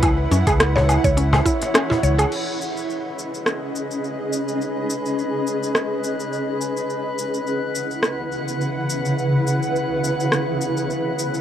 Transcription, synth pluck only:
X:1
M:4/4
L:1/16
Q:"Swing 16ths" 1/4=105
K:C#m
V:1 name="Synth pluck"
E z C G2 c2 c C z E z C E c G | z16 | z16 | z16 |
z16 |]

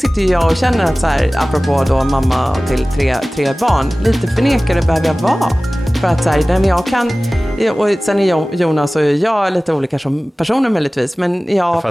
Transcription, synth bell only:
X:1
M:4/4
L:1/16
Q:"Swing 16ths" 1/4=132
K:Fm
V:1 name="Synth bell"
e'2 z f' z g'2 z4 g'2 z a'2 | z e' z12 a' z | f'2 z g' z a'2 z4 a'2 z b'2 | z f' z12 c'' z |
c''2 z12 z2 |]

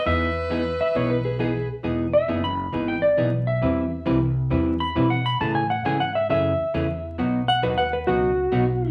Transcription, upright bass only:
X:1
M:4/4
L:1/8
Q:"Swing" 1/4=135
K:E
V:1 name="Upright bass" clef=bass
E,,4 B,,,4 | E,,,2 F,,,2 G,,,2 B,,,2 | E,,2 =C,,2 E,,2 B,,2 | A,,2 G,,2 F,, z E,,2 |
B,,,2 D,,2 C,,2 B,,,2 |]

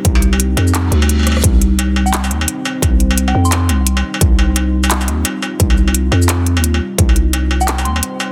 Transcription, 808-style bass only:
X:1
M:4/4
L:1/16
Q:"Swing 16ths" 1/4=173
K:Cm
V:1 name="808-style bass" clef=bass
C,,6 F,,4 D,,6 | C,,8- C,,2 E,,2 z4 | C,,6 F,,4 C,,4 z2 | C,,8- C,,2 E,,2 z4 |
C,,6 F,,4- F,, E,,3 z2 | C,,8- C,,2 E,,2 z4 |]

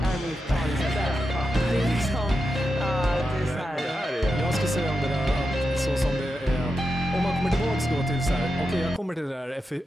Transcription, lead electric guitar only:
X:1
M:4/4
L:1/8
Q:"Swing" 1/4=80
K:Cm
V:1 name="Lead electric guitar"
z2 (3f e f (3c f e (3f c c | z2 (3f e f (3c f f (3f c c | z2 g2 f3 e |]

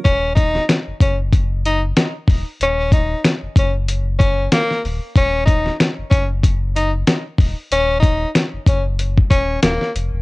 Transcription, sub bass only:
X:1
M:4/4
L:1/16
Q:"Swing 16ths" 1/4=94
K:Ebm
V:1 name="Sub bass" clef=bass
E,,,4 z G,,, G,,,6 z2 E,,, z | E,,,4 z G,,, G,,,6 z2 E,,, z | E,,,4 z G,,, G,,,6 z2 E,,, z | E,,,4 z G,,, G,,,4 E,,,2 E,,, z F,,, _F,,, |]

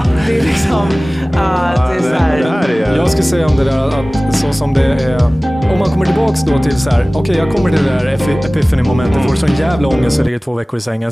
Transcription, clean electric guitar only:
X:1
M:4/4
L:1/16
Q:"Swing 16ths" 1/4=70
K:Ablyd
V:1 name="Clean electric guitar"
z2 [CFG] z3 [CFG] z3 [CFG] z3 [CFG] z | z2 [CGAB] z3 [CGAB] z3 [CGAc] z3 [CGAB] z | z2 [DFGB] z3 [DFGB] z3 [DFGB] z3 [DEBc]2 |]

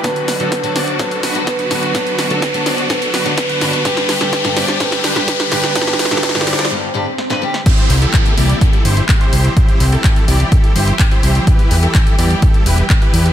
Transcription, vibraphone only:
X:1
M:4/4
L:1/8
Q:1/4=126
K:Clyd
V:1 name="Vibraphone"
B3 c B2 B2 | B3 c B2 B2 | B3 c B2 B2 | B3 c z4 |
z8 | z8 | z8 |]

